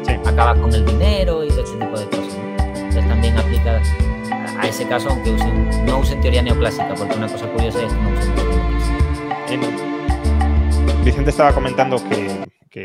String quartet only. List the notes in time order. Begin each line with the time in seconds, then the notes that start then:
Already playing: D3 A3 F4 D5
1.51 G3
2.22 G4
2.36 B4
3.99 A3
4.38 E4
4.89 C4
6.50 D3
6.73 F4
7.15 A4
7.21 D4
11.49 G3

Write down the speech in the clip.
acaba con el dinero y todo este tipo de cosas, ¿no? Entonces también aplica a ese caso, aunque usen, no usen teoría neoclásica, porque una cosa curiosa es que no usan teoría neoclásica. En, Vicente estaba comentando que,